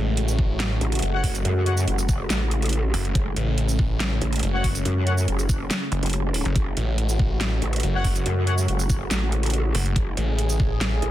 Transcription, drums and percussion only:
0.17 closed hi-hat
0.28 shaker
0.39 kick
0.60 snare, closed hi-hat
0.81 closed hi-hat
0.92 closed hi-hat
0.95 closed hi-hat
0.99 closed hi-hat
1.02 closed hi-hat
1.24 kick, open hi-hat
1.35 closed hi-hat, shaker
1.45 closed hi-hat
1.66 closed hi-hat
1.77 shaker
1.88 closed hi-hat
1.99 shaker
2.09 kick, shaker
2.30 snare, closed hi-hat, shaker
2.51 closed hi-hat
2.62 closed hi-hat
2.66 closed hi-hat
2.69 closed hi-hat
2.73 closed hi-hat
2.94 open hi-hat
3.05 closed hi-hat
3.15 kick, closed hi-hat
3.36 closed hi-hat
3.58 closed hi-hat
3.69 shaker
3.79 kick
4.00 snare, closed hi-hat
4.21 closed hi-hat
4.33 closed hi-hat
4.36 closed hi-hat
4.39 closed hi-hat
4.43 closed hi-hat
4.64 kick, open hi-hat
4.75 closed hi-hat, shaker
4.85 closed hi-hat
5.07 closed hi-hat
5.18 shaker
5.28 closed hi-hat
5.39 shaker
5.49 kick, shaker
5.71 snare, closed hi-hat, shaker
5.92 closed hi-hat
6.03 closed hi-hat
6.06 closed hi-hat
6.10 closed hi-hat
6.13 closed hi-hat
6.34 open hi-hat
6.45 closed hi-hat
6.56 kick, closed hi-hat
6.77 closed hi-hat
6.98 closed hi-hat
7.09 shaker
7.19 kick
7.41 snare, closed hi-hat
7.62 closed hi-hat
7.73 closed hi-hat
7.76 closed hi-hat
7.80 closed hi-hat
7.83 closed hi-hat
8.05 kick, open hi-hat
8.16 closed hi-hat, shaker
8.26 closed hi-hat
8.47 closed hi-hat
8.58 shaker
8.68 closed hi-hat
8.79 shaker
8.90 kick, shaker
9.11 snare, closed hi-hat, shaker
9.32 closed hi-hat
9.43 closed hi-hat
9.46 closed hi-hat
9.50 closed hi-hat
9.53 closed hi-hat
9.75 open hi-hat
9.86 closed hi-hat
9.96 kick, closed hi-hat
10.17 closed hi-hat
10.39 closed hi-hat
10.49 shaker
10.60 kick
10.81 snare, closed hi-hat
11.02 closed hi-hat

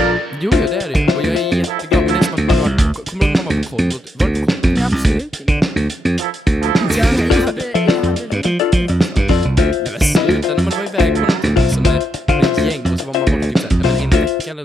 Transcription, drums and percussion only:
0.52 kick, closed hi-hat
0.67 closed hi-hat
0.80 closed hi-hat
0.95 kick, closed hi-hat
1.08 snare
1.24 closed hi-hat
1.36 closed hi-hat
1.52 closed hi-hat
1.64 closed hi-hat
1.79 closed hi-hat
1.93 kick, closed hi-hat
2.08 closed hi-hat
2.22 snare
2.37 closed hi-hat
2.49 kick, snare, open hi-hat
2.64 closed hi-hat
2.78 kick, closed hi-hat
2.94 closed hi-hat
3.06 closed hi-hat
3.21 kick, closed hi-hat
3.35 snare
3.50 closed hi-hat
3.63 closed hi-hat
3.79 closed hi-hat
3.90 closed hi-hat
4.07 closed hi-hat
4.20 kick, closed hi-hat
4.35 closed hi-hat
4.48 snare
4.63 kick, snare, closed hi-hat
4.75 open hi-hat
4.91 closed hi-hat
5.05 kick, closed hi-hat
5.19 closed hi-hat
5.33 closed hi-hat
5.48 kick, closed hi-hat
5.62 snare
5.77 closed hi-hat
5.90 closed hi-hat
6.05 closed hi-hat
6.18 closed hi-hat
6.34 closed hi-hat
6.47 kick, closed hi-hat
6.63 closed hi-hat
6.75 snare
6.90 closed hi-hat
7.03 kick, snare, open hi-hat
7.17 closed hi-hat
7.31 kick, closed hi-hat
7.47 closed hi-hat
7.60 closed hi-hat
7.75 closed hi-hat
7.89 snare
8.04 closed hi-hat
8.16 closed hi-hat
8.32 closed hi-hat
8.43 closed hi-hat
8.59 closed hi-hat
8.72 kick, closed hi-hat
8.88 closed hi-hat
9.01 snare
9.16 kick, snare, closed hi-hat
9.28 kick, snare, open hi-hat
9.43 closed hi-hat
9.57 kick, closed hi-hat
9.73 closed hi-hat
9.86 closed hi-hat
10.01 kick, closed hi-hat
10.15 snare
10.31 closed hi-hat
10.43 closed hi-hat
10.59 closed hi-hat
10.71 closed hi-hat
10.86 closed hi-hat
10.99 kick, closed hi-hat
11.15 closed hi-hat
11.29 snare
11.44 snare, closed hi-hat
11.57 kick, snare, open hi-hat
11.71 closed hi-hat
11.85 kick, closed hi-hat
12.01 closed hi-hat
12.14 closed hi-hat
12.28 kick, closed hi-hat
12.42 snare
12.58 closed hi-hat
12.70 closed hi-hat
12.86 closed hi-hat
12.98 closed hi-hat
13.13 closed hi-hat
13.27 kick, closed hi-hat
13.42 closed hi-hat
13.55 snare
13.70 kick, closed hi-hat
13.83 snare, open hi-hat
13.98 closed hi-hat
14.12 kick, closed hi-hat
14.27 closed hi-hat
14.40 closed hi-hat

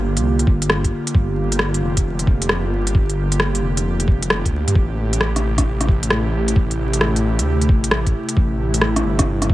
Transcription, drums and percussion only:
0.17 closed hi-hat
0.39 closed hi-hat
0.47 kick
0.62 closed hi-hat
0.70 cross-stick
0.84 kick, closed hi-hat
1.07 closed hi-hat
1.15 kick
1.52 closed hi-hat
1.59 cross-stick
1.74 closed hi-hat
1.97 kick, closed hi-hat
2.19 closed hi-hat
2.27 kick
2.42 closed hi-hat
2.49 cross-stick
2.87 closed hi-hat
2.95 kick
3.10 closed hi-hat
3.32 closed hi-hat
3.40 cross-stick
3.55 closed hi-hat
3.77 closed hi-hat
4.00 closed hi-hat
4.08 kick
4.22 closed hi-hat
4.30 cross-stick
4.45 kick, closed hi-hat
4.68 closed hi-hat
4.76 kick
5.13 closed hi-hat
5.21 cross-stick
5.36 cross-stick, closed hi-hat
5.58 kick, cross-stick, closed hi-hat
5.81 cross-stick, closed hi-hat
5.88 kick
6.03 closed hi-hat
6.10 cross-stick
6.48 closed hi-hat
6.56 kick
6.71 closed hi-hat
6.93 closed hi-hat
7.01 cross-stick
7.16 closed hi-hat
7.39 closed hi-hat
7.61 closed hi-hat
7.69 kick
7.84 closed hi-hat
7.91 cross-stick
8.07 kick, closed hi-hat
8.29 closed hi-hat
8.37 kick
8.74 closed hi-hat
8.81 cross-stick
8.96 cross-stick, closed hi-hat
9.19 kick, cross-stick, closed hi-hat
9.42 cross-stick, closed hi-hat
9.50 kick

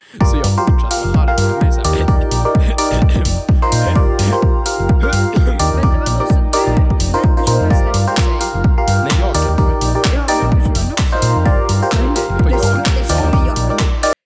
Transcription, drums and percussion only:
0.21 kick
0.44 open hi-hat
0.67 kick
0.91 open hi-hat
1.14 kick
1.38 open hi-hat
1.61 kick
1.85 open hi-hat
2.08 kick
2.31 open hi-hat
2.55 kick
2.78 open hi-hat
3.02 kick
3.15 kick
3.25 open hi-hat
3.49 kick
3.72 open hi-hat
3.96 kick
4.19 open hi-hat
4.42 kick
4.66 open hi-hat
4.89 kick
5.13 open hi-hat
5.36 kick
5.59 open hi-hat
5.83 kick
6.06 open hi-hat
6.30 kick
6.53 open hi-hat
6.77 kick
6.90 kick
7.00 open hi-hat
7.24 kick
7.47 open hi-hat
7.70 kick
7.94 open hi-hat
8.17 kick, clap
8.41 open hi-hat
8.64 kick
8.88 open hi-hat
9.11 kick, clap
9.35 open hi-hat
9.58 kick
9.81 open hi-hat
10.04 kick, clap
10.28 open hi-hat
10.52 kick
10.65 kick
10.75 open hi-hat
10.98 kick, clap
11.22 open hi-hat
11.46 kick
11.69 open hi-hat
11.92 kick, clap
12.16 open hi-hat
12.39 kick
12.63 open hi-hat
12.86 kick, clap
13.09 open hi-hat
13.33 kick
13.56 open hi-hat
13.79 kick, clap
14.03 open hi-hat

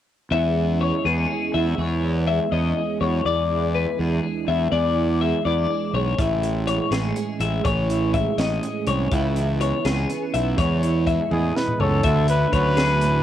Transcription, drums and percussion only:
6.18 kick, closed hi-hat
6.43 closed hi-hat
6.68 closed hi-hat
6.92 snare, closed hi-hat
7.16 closed hi-hat
7.40 closed hi-hat
7.65 kick, closed hi-hat
7.90 closed hi-hat
8.14 kick, closed hi-hat
8.38 snare, closed hi-hat
8.63 closed hi-hat
8.87 closed hi-hat
9.12 kick, closed hi-hat
9.36 closed hi-hat
9.61 closed hi-hat
9.85 snare, closed hi-hat
10.10 closed hi-hat
10.34 closed hi-hat
10.58 kick, closed hi-hat
10.83 closed hi-hat
11.07 kick, closed hi-hat
11.31 high tom
11.57 snare
11.68 mid tom
11.80 floor tom
12.03 kick, closed hi-hat
12.28 closed hi-hat
12.53 kick, closed hi-hat
12.77 snare, closed hi-hat
13.01 closed hi-hat

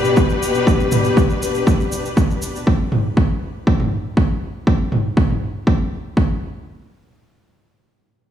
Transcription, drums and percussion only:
0.05 cabasa
0.17 kick, cabasa
0.30 cabasa
0.43 cabasa
0.55 cabasa
0.67 kick, cabasa
0.80 cabasa
0.92 mid tom, cabasa
1.04 cabasa
1.17 kick, cabasa
1.30 cabasa
1.42 cabasa
1.55 cabasa
1.67 kick, cabasa
1.80 cabasa
1.92 cabasa
2.05 cabasa
2.17 kick, cabasa
2.31 cabasa
2.42 cabasa
2.56 cabasa
2.67 kick
2.92 mid tom
3.17 kick
3.67 kick
3.80 mid tom
4.17 kick
4.67 kick
4.92 mid tom
5.17 kick
5.30 mid tom
5.67 kick
6.17 kick

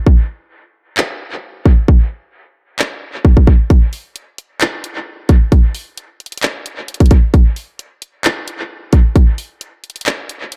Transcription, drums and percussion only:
0.07 kick
0.97 clap
1.66 kick
1.88 kick
2.79 clap
3.25 kick
3.37 kick
3.47 kick
3.70 kick, closed hi-hat
3.93 open hi-hat
4.16 closed hi-hat
4.38 closed hi-hat
4.61 clap, closed hi-hat
4.84 closed hi-hat
5.29 kick, closed hi-hat
5.52 kick, closed hi-hat
5.75 open hi-hat
5.97 closed hi-hat
6.20 closed hi-hat
6.26 closed hi-hat
6.32 closed hi-hat
6.38 closed hi-hat
6.43 clap, closed hi-hat
6.66 closed hi-hat
6.88 closed hi-hat
6.94 closed hi-hat
7.00 kick, closed hi-hat
7.06 closed hi-hat
7.11 kick, closed hi-hat
7.34 kick, closed hi-hat
7.56 open hi-hat
7.79 closed hi-hat
8.02 closed hi-hat
8.24 clap, closed hi-hat
8.48 closed hi-hat
8.93 kick, closed hi-hat
9.16 kick, closed hi-hat
9.38 open hi-hat
9.61 closed hi-hat
9.84 closed hi-hat
9.90 closed hi-hat
9.96 closed hi-hat
10.01 closed hi-hat
10.06 clap, closed hi-hat
10.29 closed hi-hat
10.52 closed hi-hat

